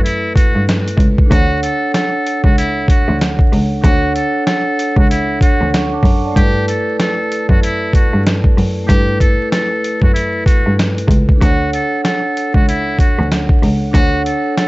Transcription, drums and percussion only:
0.06 closed hi-hat
0.36 kick, closed hi-hat
0.69 snare, closed hi-hat
0.88 closed hi-hat
0.98 kick, closed hi-hat
1.18 kick
1.31 kick, closed hi-hat
1.63 closed hi-hat
1.94 snare, closed hi-hat
2.27 closed hi-hat
2.44 kick
2.58 closed hi-hat
2.88 kick, closed hi-hat
3.21 snare, closed hi-hat
3.39 kick
3.53 open hi-hat
3.84 kick, closed hi-hat
4.16 closed hi-hat
4.47 snare, closed hi-hat
4.79 closed hi-hat
4.96 kick
5.11 closed hi-hat
5.41 kick, closed hi-hat
5.74 snare, closed hi-hat
6.03 kick, open hi-hat
6.36 kick, closed hi-hat
6.68 closed hi-hat
7.00 snare, closed hi-hat
7.32 closed hi-hat
7.49 kick
7.63 closed hi-hat
7.93 kick, closed hi-hat
8.27 snare, closed hi-hat
8.44 kick
8.58 open hi-hat
8.89 kick, closed hi-hat
9.20 kick, closed hi-hat
9.52 snare, closed hi-hat
9.84 closed hi-hat
10.02 kick
10.16 closed hi-hat
10.46 kick, closed hi-hat
10.79 snare, closed hi-hat
10.98 closed hi-hat
11.08 kick, closed hi-hat
11.29 kick
11.41 kick, closed hi-hat
11.73 closed hi-hat
12.05 snare, closed hi-hat
12.37 closed hi-hat
12.54 kick
12.69 closed hi-hat
12.99 kick, closed hi-hat
13.32 snare, closed hi-hat
13.49 kick
13.63 open hi-hat
13.94 kick, closed hi-hat
14.26 closed hi-hat
14.57 snare, closed hi-hat

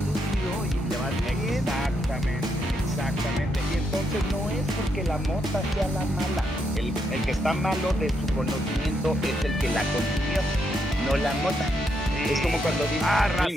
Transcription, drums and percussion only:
0.14 snare, open hi-hat
0.33 kick
0.52 open hi-hat
0.72 kick
0.90 snare, open hi-hat
1.19 kick
1.28 kick, open hi-hat
1.67 snare, open hi-hat
1.85 kick
2.04 kick, open hi-hat
2.23 kick
2.42 snare, open hi-hat
2.70 kick
2.79 kick, open hi-hat
3.18 snare
3.37 floor tom
3.55 kick, open hi-hat, crash
3.74 kick
3.93 snare, open hi-hat
4.21 kick
4.30 kick, open hi-hat
4.68 snare, open hi-hat
4.87 kick
5.05 kick, open hi-hat
5.25 kick
5.43 snare, open hi-hat
5.72 kick
5.82 kick, open hi-hat
6.20 snare, open hi-hat
6.39 kick
6.58 open hi-hat
6.77 kick
6.95 snare, open hi-hat
7.24 kick
7.33 kick, open hi-hat
7.72 snare, open hi-hat
7.90 kick
8.09 kick, open hi-hat
8.28 kick
8.48 snare, open hi-hat
8.76 kick
8.85 kick, open hi-hat
9.23 snare, open hi-hat
9.42 kick
9.61 kick, crash
9.80 crash
9.98 snare, crash
10.17 kick, crash
10.35 kick, crash
10.54 kick, crash
10.74 snare, crash
10.92 kick, crash
11.11 kick, crash
11.30 crash
11.50 snare, crash
11.68 kick, crash
11.87 kick, crash
12.06 kick, crash
12.25 snare, crash
12.44 kick, crash
12.63 crash
12.82 crash
13.00 snare, crash
13.19 kick, crash
13.38 kick, crash

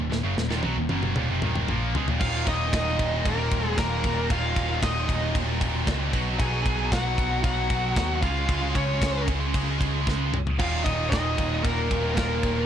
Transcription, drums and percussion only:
0.12 snare
0.38 snare
0.51 snare
0.63 high tom
0.89 high tom
1.03 mid tom
1.16 mid tom
1.42 mid tom
1.55 mid tom
1.68 mid tom
1.95 floor tom
2.08 floor tom
2.21 kick, crash
2.47 kick, ride
2.73 kick, snare, ride
2.99 kick, ride
3.25 kick, ride
3.51 kick, ride
3.78 kick, snare, ride
4.04 kick, ride
4.30 kick, ride
4.56 kick, ride
4.83 kick, snare, ride
5.09 kick, ride
5.35 kick, ride
5.61 kick, ride
5.87 kick, snare, ride
6.13 kick, ride
6.40 kick, ride
6.66 kick, ride
6.92 kick, snare, ride
7.18 kick, ride
7.44 kick, ride
7.70 kick, ride
7.96 kick, snare, ride
8.23 kick, ride
8.49 kick, ride
8.75 kick, ride
9.02 kick, snare, ride
9.28 kick, ride
9.54 kick, ride
9.81 kick, ride
10.07 kick, snare
10.34 mid tom
10.47 floor tom
10.60 kick, crash, ride
10.86 kick, ride
11.12 kick, snare, ride
11.38 kick, ride
11.65 kick, ride
11.91 kick, ride
12.17 kick, snare, ride
12.43 kick, ride

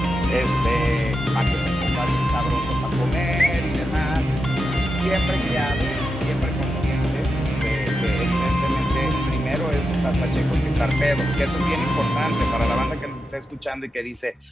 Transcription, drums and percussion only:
0.04 ride
0.24 kick, ride
0.45 snare, ride
0.65 kick, ride
0.86 kick, ride
1.06 ride
1.26 snare, ride
1.47 kick, snare, ride
1.67 ride
1.88 kick, ride
2.07 snare, ride
2.29 kick, ride
2.50 kick, ride
2.71 ride
2.92 snare, ride
3.12 kick, ride
3.33 ride
3.54 kick, ride
3.74 snare, ride
3.95 kick, ride
4.15 kick, ride
4.37 ride
4.57 snare, ride
4.78 kick, ride
4.98 ride
5.18 kick, ride
5.40 snare
5.49 mid tom
5.59 mid tom
5.70 kick
5.80 kick, ride, crash
6.01 ride
6.21 snare, ride
6.42 kick, ride
6.62 ride
6.84 kick, ride
7.04 snare, ride
7.24 kick, ride
7.45 kick, ride
7.66 ride
7.87 snare, ride
8.08 kick, snare, ride
8.28 ride
8.49 kick, ride
8.69 snare, ride
8.90 kick, ride
9.11 kick, ride
9.32 ride
9.53 snare, ride
9.73 kick, snare, ride
9.94 ride
10.14 kick, ride
10.35 snare, ride
10.56 kick, ride
10.76 kick, ride
10.98 ride
11.18 snare, ride
11.38 kick, ride
11.60 snare
11.80 snare
11.91 snare
12.01 snare
12.21 snare
12.32 snare
12.41 kick, snare
12.61 kick, crash

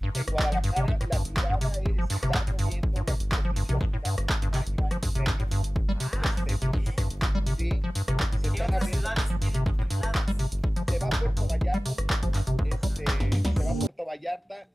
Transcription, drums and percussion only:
0.15 open hi-hat
0.28 cross-stick, closed hi-hat
0.39 kick, clap
0.52 closed hi-hat
0.64 open hi-hat
0.76 closed hi-hat
0.88 kick
1.01 cross-stick, closed hi-hat
1.12 kick, open hi-hat
1.25 closed hi-hat
1.37 kick, clap
1.61 open hi-hat
1.74 closed hi-hat
1.86 kick
2.10 open hi-hat
2.23 cross-stick, closed hi-hat
2.34 kick, clap
2.47 closed hi-hat
2.59 open hi-hat
2.71 closed hi-hat
2.83 kick
2.96 closed hi-hat
3.08 kick, cross-stick, open hi-hat
3.20 closed hi-hat
3.32 kick, clap
3.56 open hi-hat
3.69 closed hi-hat
3.81 kick
4.05 open hi-hat
4.18 cross-stick, closed hi-hat
4.29 kick, clap
4.42 closed hi-hat
4.54 clap, open hi-hat
4.67 closed hi-hat
4.78 kick
4.91 cross-stick, closed hi-hat
5.03 kick, open hi-hat
5.15 closed hi-hat
5.27 kick, clap
5.40 closed hi-hat
5.51 open hi-hat
5.64 closed hi-hat
5.76 kick
6.00 open hi-hat
6.13 cross-stick, closed hi-hat
6.25 kick, clap
6.37 closed hi-hat
6.49 open hi-hat
6.62 closed hi-hat
6.73 kick
6.86 closed hi-hat
6.98 kick, cross-stick, open hi-hat
7.10 closed hi-hat
7.22 kick, clap
7.47 open hi-hat
7.59 closed hi-hat
7.71 kick
7.95 open hi-hat
8.08 cross-stick, closed hi-hat
8.20 kick, clap
8.32 closed hi-hat
8.44 open hi-hat
8.57 closed hi-hat
8.69 kick
8.81 cross-stick, closed hi-hat
8.93 kick, open hi-hat
9.06 closed hi-hat
9.17 kick, clap
9.42 open hi-hat
9.54 closed hi-hat
9.66 kick
9.90 open hi-hat
10.03 cross-stick, closed hi-hat
10.15 kick, clap
10.28 closed hi-hat
10.39 open hi-hat
10.52 closed hi-hat
10.64 kick
10.76 closed hi-hat
10.88 kick, cross-stick, open hi-hat
11.01 closed hi-hat
11.12 kick, clap
11.37 open hi-hat
11.50 closed hi-hat
11.61 kick
11.74 closed hi-hat
11.86 open hi-hat
11.98 cross-stick, closed hi-hat
12.10 kick, clap
12.23 kick, closed hi-hat
12.34 clap, open hi-hat
12.47 closed hi-hat
12.59 kick
12.71 cross-stick, closed hi-hat
12.83 kick, open hi-hat
12.96 closed hi-hat
13.08 kick, clap
13.20 snare, closed hi-hat
13.32 snare, open hi-hat
13.45 snare, closed hi-hat
13.56 kick, crash
13.81 open hi-hat

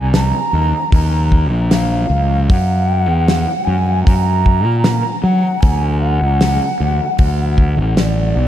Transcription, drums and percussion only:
0.14 snare, open hi-hat
0.92 kick, open hi-hat
1.32 kick
1.71 snare, open hi-hat
2.50 kick, open hi-hat
3.28 snare, open hi-hat
4.07 kick, open hi-hat
4.46 kick
4.84 snare, open hi-hat
5.62 kick, open hi-hat
6.41 snare, open hi-hat
7.19 kick, open hi-hat
7.58 kick
7.97 snare, open hi-hat

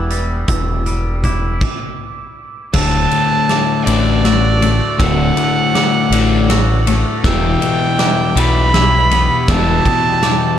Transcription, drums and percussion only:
0.10 closed hi-hat
0.48 kick, closed hi-hat
0.86 closed hi-hat
1.24 kick, closed hi-hat
1.61 kick, crash
2.73 kick, snare, crash
3.11 ride
3.49 snare, ride
3.87 ride
4.25 snare, ride
4.62 ride
5.00 kick, snare, ride
5.37 ride
5.75 snare, ride
6.12 ride
6.50 snare, ride
6.87 ride
7.24 kick, snare, ride
7.62 ride
7.99 snare, ride
8.37 ride
8.74 snare, ride
9.11 ride
9.48 kick, snare, ride
9.85 kick, ride
10.23 snare, ride

